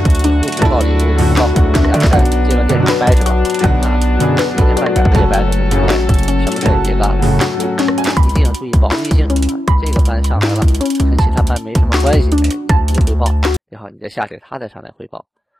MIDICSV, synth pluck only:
0, 0, Header, 1, 2, 480
1, 0, Start_track
1, 0, Tempo, 377358
1, 787, Time_signature, 4, 2, 24, 8
1, 17257, End_track
2, 0, Start_track
2, 0, Title_t, "Synth pluck"
2, 0, Program_c, 0, 84
2, 0, Note_on_c, 0, 66, 96
2, 0, Note_on_c, 0, 81, 115
2, 310, Note_on_c, 0, 62, 93
2, 770, Note_off_c, 0, 81, 0
2, 786, Note_on_c, 0, 81, 117
2, 1730, Note_off_c, 0, 66, 0
2, 1746, Note_on_c, 0, 66, 104
2, 2212, Note_off_c, 0, 62, 0
2, 2227, Note_on_c, 0, 62, 86
2, 2707, Note_off_c, 0, 62, 0
2, 2707, Note_off_c, 0, 66, 0
2, 2707, Note_off_c, 0, 81, 0
2, 2709, Note_on_c, 0, 78, 112
2, 3669, Note_on_c, 0, 71, 101
2, 4145, Note_on_c, 0, 66, 92
2, 4614, Note_off_c, 0, 78, 0
2, 4629, Note_on_c, 0, 78, 103
2, 5567, Note_off_c, 0, 71, 0
2, 5583, Note_on_c, 0, 71, 95
2, 6047, Note_off_c, 0, 66, 0
2, 6063, Note_on_c, 0, 66, 88
2, 6545, Note_off_c, 0, 66, 0
2, 6545, Note_off_c, 0, 71, 0
2, 6548, Note_off_c, 0, 78, 0
2, 6548, Note_on_c, 0, 81, 107
2, 7506, Note_on_c, 0, 66, 103
2, 7988, Note_on_c, 0, 61, 84
2, 8452, Note_off_c, 0, 81, 0
2, 8467, Note_on_c, 0, 81, 115
2, 9412, Note_off_c, 0, 66, 0
2, 9427, Note_on_c, 0, 66, 92
2, 9891, Note_off_c, 0, 61, 0
2, 9906, Note_on_c, 0, 61, 91
2, 10387, Note_off_c, 0, 61, 0
2, 10387, Note_off_c, 0, 66, 0
2, 10387, Note_off_c, 0, 81, 0
2, 10388, Note_on_c, 0, 83, 103
2, 11340, Note_on_c, 0, 64, 105
2, 11828, Note_on_c, 0, 61, 83
2, 12294, Note_off_c, 0, 83, 0
2, 12309, Note_on_c, 0, 83, 113
2, 13253, Note_off_c, 0, 64, 0
2, 13268, Note_on_c, 0, 64, 100
2, 13730, Note_off_c, 0, 61, 0
2, 13745, Note_on_c, 0, 61, 88
2, 14226, Note_off_c, 0, 61, 0
2, 14228, Note_off_c, 0, 64, 0
2, 14228, Note_off_c, 0, 83, 0
2, 14228, Note_on_c, 0, 81, 111
2, 15190, Note_on_c, 0, 66, 100
2, 15673, Note_on_c, 0, 62, 92
2, 16132, Note_off_c, 0, 81, 0
2, 16147, Note_on_c, 0, 81, 118
2, 17091, Note_off_c, 0, 66, 0
2, 17106, Note_on_c, 0, 66, 105
2, 17257, Note_off_c, 0, 62, 0
2, 17257, Note_off_c, 0, 66, 0
2, 17257, Note_off_c, 0, 81, 0
2, 17257, End_track
0, 0, End_of_file